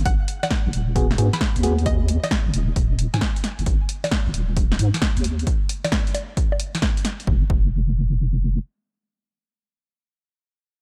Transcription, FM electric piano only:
X:1
M:4/4
L:1/8
Q:"Swing 16ths" 1/4=133
K:Ab
V:1 name="FM electric piano"
z4 [_C_GA] [CGA] z [CGA] | z8 | z8 | z8 |
z8 | z8 |]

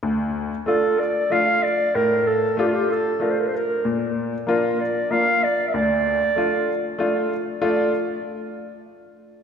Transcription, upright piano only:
X:1
M:3/4
L:1/8
Q:1/4=95
K:Dm
V:1 name="Upright piano"
D,,2 [A,DF] z [A,DF] z | A,,2 [A,DF] z [A,DF] z | B,,2 [B,DF] z [B,DF] z | D,,2 [A,DF] z [A,DF] z |
[A,DF] z4 z |]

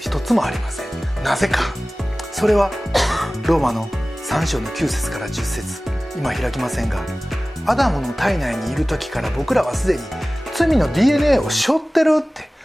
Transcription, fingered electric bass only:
X:1
M:4/4
L:1/16
Q:"Swing 16ths" 1/4=124
K:A
V:1 name="Fingered electric bass" clef=bass
E,, z2 B,,, z3 E,, z E,,, z B,,,2 z B,,, z | A,,, z2 E,, z3 A,,,2 E,, A,,, A,, z A,,, A,, z | D,, z2 A,,, z3 D,, z A,,, z A,,,2 z F,, z | F,, z2 C,, z3 F,,2 E,, F,, F,,, z2 E,, C,, |
E,, z2 B,,, z3 E,, z E,,, z B,,,2 z B,,, z | A,,, z2 E,, z3 A,,,2 E,, A,,, A,, z A,,, A,, z |]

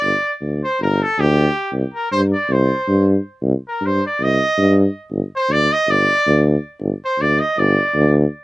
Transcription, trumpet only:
X:1
M:9/8
L:1/8
Q:3/8=106
K:Gm
V:1 name="Trumpet"
d2 z c B A G3 | z B c d c3 z2 | z B c d e3 z2 | z c d e d3 z2 |
z c d e d3 z2 |]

